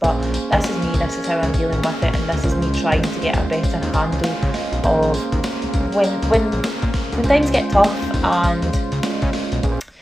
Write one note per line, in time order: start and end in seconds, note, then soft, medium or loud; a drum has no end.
0.03 0.38 A#1 loud
0.03 4.80 G#3 medium
0.03 2.39 A#3 medium
0.03 2.42 A#3 medium
0.03 2.40 C#4 medium
0.03 2.42 C#4 medium
0.03 2.40 G#4 medium
0.03 2.41 C5 medium
0.03 kick loud
0.03 closed hi-hat medium
0.03 tambourine medium
0.03 cowbell medium
0.23 closed hi-hat medium
0.34 closed hi-hat medium
0.34 tambourine medium
0.52 0.60 D#2 medium
0.52 kick loud
0.52 closed hi-hat medium
0.64 snare loud
0.64 closed hi-hat medium
0.64 tambourine medium
0.64 cowbell medium
0.82 0.87 C#2 soft
0.82 closed hi-hat medium
0.94 1.07 C#2 medium
0.94 kick medium
0.94 closed hi-hat medium
0.94 tambourine medium
1.13 closed hi-hat soft
1.24 closed hi-hat medium
1.24 tambourine medium
1.24 cowbell medium
1.43 1.50 C#2 loud
1.43 closed hi-hat medium
1.54 kick medium
1.54 closed hi-hat medium
1.54 tambourine medium
1.54 cowbell medium
1.72 1.80 A#1 medium
1.72 closed hi-hat soft
1.84 snare loud
1.84 closed hi-hat medium
1.84 tambourine medium
1.84 cowbell medium
2.02 2.11 A#2 loud
2.02 kick loud
2.02 closed hi-hat medium
2.14 kick medium
2.14 snare medium
2.14 open hi-hat medium
2.32 2.40 D2 medium
2.32 closed hi-hat medium
2.43 2.78 C#2 loud
2.43 9.81 C#3 medium
2.43 4.79 G#3 medium
2.43 4.80 C#4 medium
2.43 4.81 F4 medium
2.43 4.80 F4 medium
2.43 2.53 A#4 medium
2.43 4.81 C5 medium
2.43 kick loud
2.43 closed hi-hat medium
2.43 tambourine medium
2.43 cowbell medium
2.52 4.84 C5 medium
2.62 closed hi-hat medium
2.74 closed hi-hat medium
2.74 tambourine medium
2.92 3.00 F2 loud
2.92 kick loud
2.92 closed hi-hat medium
3.03 snare loud
3.03 closed hi-hat medium
3.03 tambourine medium
3.03 cowbell medium
3.22 3.27 D#2 soft
3.22 closed hi-hat soft
3.34 3.47 D#2 medium
3.34 kick medium
3.34 closed hi-hat medium
3.34 tambourine medium
3.53 closed hi-hat soft
3.63 kick loud
3.63 closed hi-hat medium
3.63 tambourine medium
3.63 cowbell medium
3.82 3.90 D#2 medium
3.82 closed hi-hat medium
3.93 4.22 G#5 medium
3.93 kick medium
3.93 closed hi-hat medium
3.93 tambourine medium
3.93 cowbell medium
4.12 4.20 C#2 medium
4.12 closed hi-hat medium
4.23 4.52 F5 medium
4.23 snare loud
4.23 closed hi-hat medium
4.23 tambourine medium
4.23 cowbell medium
4.43 4.51 C#3 loud
4.43 kick loud
4.43 closed hi-hat medium
4.54 4.82 D#5 medium
4.54 snare medium
4.54 open hi-hat medium
4.72 4.80 B1 medium
4.72 closed hi-hat medium
4.83 5.18 A#1 loud
4.83 7.22 G#3 medium
4.83 7.19 A#3 medium
4.83 7.22 A#3 medium
4.83 7.20 C#4 medium
4.83 7.20 G#4 medium
4.83 7.21 C5 medium
4.83 kick loud
4.83 closed hi-hat medium
4.83 tambourine medium
4.83 cowbell medium
5.03 closed hi-hat medium
5.14 closed hi-hat medium
5.14 tambourine medium
5.32 5.40 D#2 medium
5.32 kick loud
5.32 closed hi-hat medium
5.44 snare loud
5.44 closed hi-hat medium
5.44 tambourine medium
5.44 cowbell medium
5.62 5.67 C#2 medium
5.62 closed hi-hat soft
5.74 5.87 C#2 medium
5.74 kick medium
5.74 closed hi-hat medium
5.74 tambourine medium
5.92 closed hi-hat medium
6.04 closed hi-hat medium
6.04 tambourine medium
6.04 cowbell medium
6.22 6.30 C#2 medium
6.22 closed hi-hat medium
6.33 kick loud
6.33 closed hi-hat medium
6.33 tambourine medium
6.33 cowbell medium
6.52 6.60 A#1 medium
6.52 closed hi-hat medium
6.64 snare loud
6.64 closed hi-hat medium
6.64 tambourine loud
6.64 cowbell medium
6.82 6.91 A#2 loud
6.82 kick loud
6.82 closed hi-hat medium
6.94 kick medium
6.94 snare medium
6.94 open hi-hat medium
7.12 7.20 D2 medium
7.12 closed hi-hat medium
7.23 7.58 C#2 loud
7.23 9.00 G#3 medium
7.23 9.81 G#3 medium
7.23 9.00 C#4 medium
7.23 9.62 F4 medium
7.23 9.01 F4 medium
7.23 9.62 C5 medium
7.23 9.01 C5 medium
7.23 kick loud
7.23 closed hi-hat medium
7.23 tambourine medium
7.23 cowbell medium
7.43 closed hi-hat medium
7.54 closed hi-hat medium
7.54 tambourine medium
7.54 cowbell medium
7.72 7.81 F2 loud
7.72 kick loud
7.72 closed hi-hat medium
7.84 snare loud
7.84 closed hi-hat medium
7.84 tambourine loud
7.84 cowbell medium
8.02 8.07 D#2 soft
8.02 closed hi-hat soft
8.14 8.27 D#2 medium
8.14 kick medium
8.14 open hi-hat medium
8.14 tambourine medium
8.33 closed hi-hat medium
8.44 kick loud
8.44 closed hi-hat medium
8.44 tambourine medium
8.44 cowbell medium
8.62 8.70 D#2 medium
8.62 closed hi-hat medium
8.73 kick medium
8.73 closed hi-hat medium
8.73 tambourine medium
8.73 cowbell medium
8.92 9.00 C#2 medium
8.92 closed hi-hat medium
9.03 9.64 G#3 medium
9.03 9.63 C#4 medium
9.03 9.64 F4 medium
9.03 9.12 D5 medium
9.03 snare loud
9.03 closed hi-hat medium
9.03 tambourine medium
9.03 cowbell medium
9.11 9.68 D#5 medium
9.22 9.30 C#3 loud
9.22 kick medium
9.22 closed hi-hat medium
9.33 snare medium
9.33 open hi-hat medium
9.52 9.60 B1 medium
9.52 closed hi-hat medium
9.63 9.81 A#1 loud
9.63 9.81 A#3 medium
9.63 9.81 C#4 medium
9.63 9.81 G#4 medium
9.63 9.73 B4 medium
9.63 kick loud
9.63 closed hi-hat medium
9.63 tambourine medium
9.63 cowbell medium
9.72 9.81 C5 medium